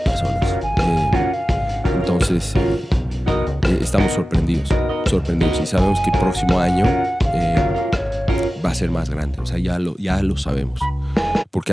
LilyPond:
<<
  \new Staff \with { instrumentName = "Flute" } { \time 4/4 \key fis \major \tempo 4 = 84 eis''8. gis''8. fis''16 eis''4 r4 r16 | r1 | gis''8. fis''4~ fis''16 eis''4 cis''8. r16 | r2. b''8 gis''8 | }
  \new Staff \with { instrumentName = "Clean electric guitar" } { \time 4/4 \key fis \major r8 <cis' eis' ais'>16 r8. <cis' eis' ais'>16 r8. <cis' eis' ais'>16 <cis' eis' ais'>16 r8 <cis' eis' ais'>16 r16 | r8 <fis' ais' dis''>16 r8. <fis' ais' dis''>16 r8. <fis' ais' dis''>16 <fis' ais' dis''>16 r8 <fis' ais' dis''>16 r16 | r8 <cis' eis' ais'>16 r8. <cis' eis' ais'>16 r8. <cis' eis' ais'>16 <cis' eis' ais'>16 r8 <cis' eis' ais'>16 r16 | r1 | }
  \new Staff \with { instrumentName = "Grand piano" } { \time 4/4 \key fis \major r8 <cis' eis' fis' ais'>16 r8. <cis' eis' fis' ais'>16 r8. <cis' eis' fis' ais'>16 <cis' eis' fis' ais'>16 r8 <cis' eis' fis' ais'>16 r16 | r8 <b dis' fis' ais'>16 r8. <b dis' fis' ais'>16 r8. <b dis' fis' ais'>16 <b dis' fis' ais'>16 r8 <b dis' fis' ais'>16 r16 | r8 <cis' eis' fis' ais'>16 r8. <cis' eis' fis' ais'>16 r8. <cis' eis' fis' ais'>16 <cis' eis' fis' ais'>16 r8 <cis' eis' fis' ais'>16 r16 | r1 | }
  \new Staff \with { instrumentName = "Fingered electric bass" } { \clef bass \time 4/4 \key fis \major fis,,8. gis,,16 fis,,8 r8 gis,,8 fis,,16 r16 gis,,8. r16 | b,,8. cis,16 b,,8 r8 cis,8 b,,16 r16 cis,8. r16 | fis,,8. gis,,16 fis,,8 r8 gis,,8 fis,,16 r16 gis,,8. r16 | b,,8. cis,16 b,,8 r8 cis,8 b,,8 cis,8 eis,,16 r16 | }
  \new DrumStaff \with { instrumentName = "Drums" } \drummode { \time 4/4 <hh bd>16 hh16 <hh bd>16 hh16 <hh bd ss>16 hh16 <hh bd>16 hh16 <hh bd>16 hh16 <hh bd>16 hh16 <hh bd ss>16 hh16 <hho bd>8 | <hh bd>16 hh16 <hh bd>16 hh16 <hh bd ss>16 hh16 <hh bd>8 <hh bd>16 hh16 <hh bd>8 <hh bd ss>16 hh16 <hho bd>16 hh16 | <hh bd>16 hh16 <hh bd>8 <hh bd ss>16 hh16 <hh bd>16 hh16 <hh bd>16 hh16 <hh bd ss>16 hh16 <hh bd ss>16 hh16 <hho bd>8 | r4 r4 r4 r8 sn16 sn16 | }
>>